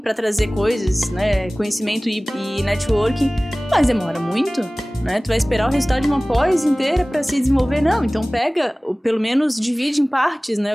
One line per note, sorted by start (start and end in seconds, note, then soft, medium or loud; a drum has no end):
0.38 0.62 G1 medium
0.38 2.85 A#3 medium
0.38 2.85 D4 medium
0.38 2.86 F4 medium
0.38 2.86 A4 medium
0.38 kick loud
0.38 closed hi-hat medium
0.56 closed hi-hat soft
0.70 closed hi-hat medium
0.87 1.33 A1 medium
0.87 kick medium
0.87 closed hi-hat soft
1.01 cross-stick loud
1.01 closed hi-hat medium
1.19 closed hi-hat soft
1.33 1.56 A#1 medium
1.33 kick medium
1.33 closed hi-hat medium
1.50 closed hi-hat medium
1.65 closed hi-hat medium
1.81 closed hi-hat soft
1.96 closed hi-hat medium
2.12 closed hi-hat soft
2.26 2.60 C4 medium
2.26 cross-stick loud
2.26 closed hi-hat medium
2.44 closed hi-hat soft
2.58 2.82 F#1 medium
2.58 2.92 D4 medium
2.58 closed hi-hat medium
2.75 closed hi-hat soft
2.87 3.96 G1 medium
2.87 5.35 A#3 medium
2.87 5.35 D4 soft
2.87 5.36 F4 soft
2.87 3.55 F4 medium
2.87 5.37 A4 medium
2.87 kick medium
2.87 closed hi-hat medium
3.06 closed hi-hat soft
3.20 closed hi-hat medium
3.38 kick medium
3.38 closed hi-hat soft
3.51 4.18 D4 medium
3.51 cross-stick medium
3.51 closed hi-hat medium
3.69 closed hi-hat soft
3.83 kick medium
3.83 closed hi-hat medium
4.00 closed hi-hat soft
4.15 4.46 G4 medium
4.15 closed hi-hat medium
4.32 closed hi-hat soft
4.45 5.05 F4 medium
4.45 closed hi-hat medium
4.62 closed hi-hat soft
4.77 muted fingered electric bass stroke soft
4.77 cross-stick medium
4.77 closed hi-hat medium
4.94 5.05 A#1 medium
4.94 closed hi-hat soft
5.09 closed hi-hat medium
5.26 5.37 G#1 medium
5.26 closed hi-hat soft
5.37 6.47 A1 medium
5.37 7.54 G3 medium
5.37 7.55 A3 medium
5.37 7.56 C4 medium
5.37 7.56 D#4 medium
5.37 kick medium
5.37 closed hi-hat medium
5.57 closed hi-hat soft
5.71 5.96 F4 medium
5.71 closed hi-hat medium
5.89 kick medium
5.89 closed hi-hat soft
5.97 6.07 F#4 medium
6.03 6.36 G4 medium
6.03 cross-stick medium
6.03 closed hi-hat medium
6.21 closed hi-hat soft
6.35 7.58 C4 medium
6.35 kick medium
6.35 closed hi-hat medium
6.52 closed hi-hat soft
6.67 closed hi-hat medium
6.83 closed hi-hat soft
6.96 kick medium
6.96 closed hi-hat medium
7.14 closed hi-hat soft
7.27 muted fingered electric bass stroke soft
7.27 cross-stick medium
7.27 closed hi-hat medium
7.45 7.56 C2 medium
7.45 closed hi-hat soft
7.59 8.39 D2 medium
7.59 8.39 F#3 medium
7.59 8.39 A3 medium
7.59 8.39 C4 medium
7.59 8.39 D#4 medium
7.59 kick medium
7.59 closed hi-hat medium
7.76 closed hi-hat soft
7.91 closed hi-hat medium
8.08 closed hi-hat soft
8.22 closed hi-hat medium